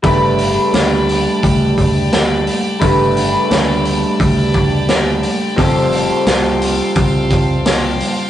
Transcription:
<<
  \new Staff \with { instrumentName = "Tonewheel organ" } { \time 4/4 \key g \mixolydian \tempo 4 = 87 << { <d'' b''>1~ | <d'' b''>1 | <f'' c'''>1 | } \\ { <g'' a''>1~ | <g'' a''>1~ | <g'' a''>1 | } >> }
  \new Staff \with { instrumentName = "Clean electric guitar" } { \time 4/4 \key g \mixolydian <g a d' g' b'>1 | <g a d' g' b'>1 | <f g c' g' a'>1 | }
  \new Staff \with { instrumentName = "Picked electric bass" } { \clef bass \time 4/4 \key g \mixolydian g,,4 d,4 d,2 | g,,4 d,4 d,2 | f,,4 c,4 c,2 | }
  \new DrumStaff \with { instrumentName = "Drums" } \drummode { \time 4/4 <hho bd>8 hho8 <hho sn>8 hho8 <hho bd>8 <hho bd>8 <hho sn>8 hho8 | <hho bd>8 hho8 <hho sn>8 hho8 <hho bd>8 <hho bd>8 <hho sn>8 hho8 | <hho bd>8 hho8 <hho sn>8 hho8 <hho bd>8 <hho bd>8 <hho sn>8 hho8 | }
>>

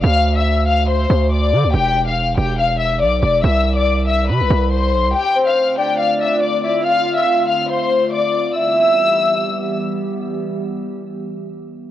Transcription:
<<
  \new Staff \with { instrumentName = "Violin section" } { \time 4/4 \key e \phrygian \tempo 4 = 141 <f'' f'''>8. <e'' e'''>8. <f'' f'''>8 <c'' c'''>4 <d'' d'''>4 | <g' g''>8. <f'' f'''>8. <g' g''>8 <f'' f'''>8 <e'' e'''>8 <d'' d'''>8 <d'' d'''>8 | <e'' e'''>8. <d'' d'''>8. <e'' e'''>8 <b' b''>4 <c'' c'''>4 | <g' g''>8. <f'' f'''>8. <g' g''>8 <f'' f'''>8 <e'' e'''>8 <d'' d'''>8 <d'' d'''>8 |
<f'' f'''>8. <e'' e'''>8. <f'' f'''>8 <c'' c'''>4 <d'' d'''>4 | e'''2. r4 | r1 | }
  \new Staff \with { instrumentName = "Soft synth lead" } { \time 4/4 \key e \phrygian r1 | r1 | r1 | r8 c''4 d''2 e''8 |
f''2 r2 | e''2. r4 | r1 | }
  \new Staff \with { instrumentName = "Ambient pad" } { \time 4/4 \key e \phrygian << { r1 | r1 | r1 | <d c' f'>1~ |
<d c' f'>1 | <e g b g'>1~ | <e g b g'>1 | } \\ { r1 | r1 | r1 | a1 |
a1 | r1 | r1 | } >> }
  \new Staff \with { instrumentName = "808-style bass" } { \clef bass \time 4/4 \key e \phrygian d,2~ d,8 d,4 d16 d,16 | e,,4. e,,4. b,,8 e,,8 | c,2 c16 c,16 c,4 b,,16 c,16 | r1 |
r1 | r1 | r1 | }
>>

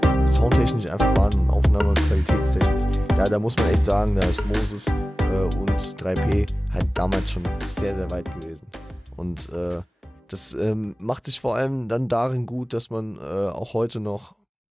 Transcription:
<<
  \new Staff \with { instrumentName = "Synth stab" } { \time 4/4 \key c \minor \tempo 4 = 93 <ees g c' g'>8. <ees g c' g'>16 r8 <ees g c' g'>16 r4. r16 <ees g c' g'>16 r16 | <d g b g'>8. <d g b g'>16 r8 <d g b g'>16 r4. r16 <d g b g'>16 r16 | <d g b g'>8. <d g b g'>16 r8 <d g b g'>16 r4. r16 <d g b g'>16 r16 | <ees g c' g'>8. <ees g c' g'>16 r8 <ees g c' g'>16 r4. r16 <ees g c' g'>16 r16 |
<ees g c' g'>8. <ees g c' g'>16 r8 <ees g c' g'>16 r4. r16 <ees g c' g'>16 r16 | }
  \new Staff \with { instrumentName = "Sub bass" } { \clef bass \time 4/4 \key c \minor c,8. c,16 r8 g,,8 c,8. d,8. c,8 | g,,8. g,,16 r8 d,8 g,,8. g,,8 r16 aes,,16 r16 | g,,8. g,,16 r8 d,8 g,,8. aes,,8. g,,8 | c,8. c,16 r8 g,,8 c,8. c,8 r16 d,16 r16 |
c,8. c,16 r8 g,,8 c,8. d,8. c,8 | }
  \new DrumStaff \with { instrumentName = "Drums" } \drummode { \time 4/4 <hh bd>8 hh16 bd16 hh8 hh16 bd16 hh8 <hh bd>16 ss16 <hh sn>8 <hh bd>8 | <hh bd>8 hh16 bd16 hh8 <hh sn>16 bd16 hh8 <hh bd sn>16 ss16 <hh sn>8 <hh bd>8 | <hh bd>8 hh16 bd16 hh8 hh16 bd16 hh8 <hh bd>16 ss16 <hh sn>8 <hh bd>16 sn16 | <hh bd>8 hh16 bd16 hh8 <hh sn>16 bd16 hh8 <hh bd sn>16 ss16 <hh sn>8 <hh bd>8 |
<hh bd>8 hh16 bd16 hh8 hh16 bd16 hh8 hh16 ss16 <hh sn>8 hh8 | }
>>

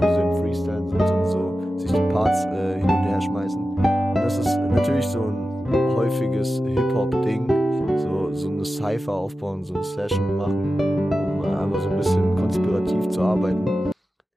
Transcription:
\new Staff \with { instrumentName = "Nylon-string guitar" } { \time 6/8 \key fis \dorian \tempo 4. = 62 << { <gis' dis''>4. <a' dis''>4. | \key g \major <a' d''>8 <d'' fis''>4 <fis'' a''>4. | <d'' g''>8 <c'' e''>8 <d'' fis''>8 <b' d''>4. | <g' c''>4. <g' b'>8 <fis' a'>8 <e' g'>8 |
<d' fis'>2~ <d' fis'>8 a'8 | b'4 d''8 e''8 d''8 b'8 | a'2 r8 c''8 | } \\ { <eis, gis cis'>4. <fis, a cis'>4. | <fis, c' d'>4. <fis, c' d'>4. | <g, b d'>4. <g, b d'>4. | <c c' e'>2. |
<d a>2. | g,16 g16 <g d'>16 d16 g16 <g d'>8 d16 <g d'>16 g16 d16 <g d'>16 | fis,16 a16 <a d'>16 fis16 a16 <a d'>8 fis16 <a d'>16 a16 fis16 <a d'>16 | } >> }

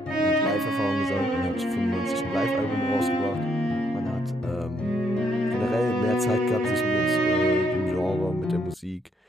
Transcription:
<<
  \new Staff \with { instrumentName = "Cello" } { \time 6/8 \key des \major \tempo 4. = 55 ees'8 des'4 c'8 bes8 des'8 | des'8 c'4 bes4 r8 | r8 aes8 bes8 ces'4. | ees'2 r4 | }
  \new Staff \with { instrumentName = "Steel-string acoustic guitar" } { \clef bass \time 6/8 \key des \major << { r4. bes'8 f'8 bes'8 | r4 f'2 | r4 ees'8 bes'8 ges'8 bes'8 | r4 ees'2 | } \\ { des8 aes2~ aes8 | des8 aes4 ees8 des8 c8 | ces8 ges2~ ges8 | ces8 ges4 des8 ees8 f8 | } >> }
>>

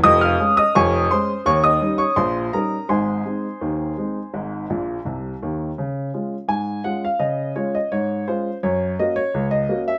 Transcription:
<<
  \new Staff \with { instrumentName = "Upright piano" } { \time 2/4 \key des \major \tempo 4 = 84 <ees'' ees'''>16 <f'' f'''>8 <ees'' ees'''>16 <des'' aes'' des'''>8 <c'' c'''>8 | <des'' des'''>16 <ees'' ees'''>8 <des'' des'''>16 <c'' c'''>8 <bes' bes''>8 | <c'' aes'' c'''>2~ | <c'' aes'' c'''>4 r4 |
r4 aes''8 ges''16 f''16 | ees''8 des''16 ees''16 des''8 c''8 | des''8 ees''16 des''8 ees''8 fes''16 | }
  \new Staff \with { instrumentName = "Upright piano" } { \clef bass \time 2/4 \key des \major <f,, f,>8 <aes des'>8 <f,, f,>8 <aes des'>8 | <ees, ees>8 <g des' ees'>8 <bes,, bes,>8 <g des' ees'>8 | <aes,, aes,>8 <aes c' ees'>8 <ees, ees>8 <aes c' ees'>8 | <aes,, aes,>8 <bes,, bes,>8 <c, c>8 <ees, ees>8 |
des8 <aes des' f'>8 aes,8 <aes des' f'>8 | des8 <aes des' f'>8 aes,8 <aes des' f'>8 | ges,8 <bes des' ges'>8 des,8 <bes des' ges'>8 | }
>>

